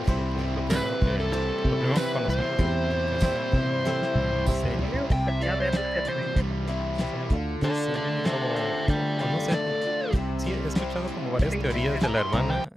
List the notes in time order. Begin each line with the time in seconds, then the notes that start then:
0.07 C2 C3 E3 G3 C4 E4 G4 C5, kick, ride bell
0.37 E3 G3 C4 E4 C5
0.41 G3 C4
0.54 G3 C4 E4
0.69 C3 E3 G3 C4 E4 G4 B4, snare, ride bell, tambourine
0.84 G3 C4 E4
1.01 C2 E3 G3 C4 E4 C5, kick
1.16 G3 C4 E4, snare
1.20 A4
1.32 C3 E3 G3 C4 E4 G4 A4 C5, ride bell
1.63 C3 E3 G3 C4 E4, kick
1.79 G3 C4 E4
1.94 C3 E3 G3 C4 E4 G4 B4, snare, ride bell, tambourine
2.13 snare
2.25 C2 E3 G3 C4 E4
2.30 C5
2.42 G3 C4 E4
2.56 E2 C3 E3 G3 C4 E4 G4, kick, ride bell
2.60 C5
2.87 E3 G3 C4 E4 C5
2.92 G3 C4
3.04 G3 C4 E4
3.19 C3 E3 G3 C4 E4 G4, kick, snare, ride bell, tambourine
3.23 E4 C5
3.34 G3 C4 E4
3.50 C3 E3 G3 C4 E4 C5, kick
3.55 G3
3.65 G3 C4 E4
3.84 C3 E3 G3 C4 E4 G4 A4 C5, snare
4.02 snare
4.13 C2 E3 G3 C4 E4, high tom
4.29 G3 C4 E4, high tom
4.45 C3 E3 G3 C4 E4 G4 C5, kick, mid tom, tambourine
4.49 C5
4.64 mid tom
4.77 E3 G3 C4 E4, floor tom
4.93 C4 E4, floor tom
4.97 G3
5.10 C2 C3 E3 G3 C4 E4 C5 G5, kick, crash
5.28 E5
5.41 G3 C4 E4 C5 D5, closed hi-hat
5.60 C5
5.73 G3 C4 E4 C5 D5, snare, closed hi-hat
6.04 E3, closed hi-hat
6.08 C5
6.21 snare
6.36 C2 G3, kick, closed hi-hat
6.68 G3 C4 E4 C5, closed hi-hat
6.98 G3 C4 E4 C5, snare, closed hi-hat
7.30 D2 D3 D4 F4 A4, kick, closed hi-hat
7.61 D3 A3 D4 F4 A4 D5, closed hi-hat
7.94 A3 D4 F4 A4 D5, closed hi-hat
8.24 A3 D4 F4 A4 C5 E5, snare, closed hi-hat
8.56 D3 C5 E5, closed hi-hat
8.88 D3 A3 D5 G5, kick, closed hi-hat
9.19 D4 F4 A4 D5 G5, closed hi-hat
9.51 A3 D4 F4 A4 D5, snare, closed hi-hat
9.82 D4 F4 A4, closed hi-hat
10.13 C2 C3 E3 G3 C4 E4 C5, kick, closed hi-hat
10.44 G3 C4 E4 C5, closed hi-hat
10.48 G3
10.75 G3 C4 E4, snare, closed hi-hat
10.80 C5
11.07 E3, closed hi-hat
11.39 C2 G3, kick, closed hi-hat
11.70 G3 C4 E4 C5, closed hi-hat
12.01 G3 C4 E4 C5 A#5, snare, closed hi-hat
12.19 C6
12.33 C2 G3 C4 E4 C5 A#5, closed hi-hat
12.50 G5